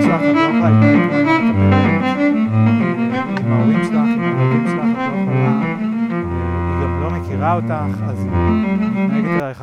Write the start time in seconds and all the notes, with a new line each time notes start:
0.06 E3
0.21 D4
0.36 E4
0.51 A#3
0.64 A2
0.82 D4
0.97 F3
1.12 D4
1.27 E4
1.41 A#3
1.55 G2
1.72 C4
1.87 E3
2.02 C4
2.17 D4
2.34 A3
2.49 A2
2.66 A#3
2.82 F3
2.97 A#3
3.12 C4
3.28 G3
3.42 A#2
3.59 A3
3.74 F3
3.90 A3
4.04 A#3
4.20 F3
4.34 C3
4.51 A#3
4.65 F3
4.82 A#3
4.97 C4
5.13 G3
5.28 C3
5.45 A3
5.61 E3
5.78 A3
5.95 A#3
6.11 F3
6.26 F2
7.28 G2
7.45 A2
7.61 A#2
7.79 G2
7.96 A2
8.14 G2
8.29 F2
8.47 A3
8.63 G3
8.78 A3
8.95 G3
9.10 A3
9.25 F3